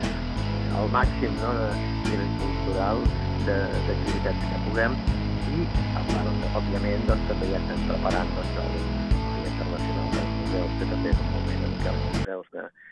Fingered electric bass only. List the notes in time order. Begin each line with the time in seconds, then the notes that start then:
0.02 E1
0.36 G#1
1.03 A1
1.37 A1
1.71 A1
2.05 A1
2.39 F1
3.05 F#1
3.73 F#1
4.07 F#1
4.41 A1
5.08 G#1
5.42 G#1
5.75 G#1
6.08 G#1
6.42 G#1
7.09 E1
7.76 E1
8.10 E1
8.43 B1
9.11 A1
9.45 A1
9.79 A1
10.12 A1
10.45 A1
11.12 F#1
11.79 F#1
12.13 F#1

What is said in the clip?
el màxim no, de, a nivell cultural d'activitats que puguem i a part, òbviament, doncs, també ja estem preparant doncs, el, el Dia Internacional dels Museus, que també és un moment en què els museus de,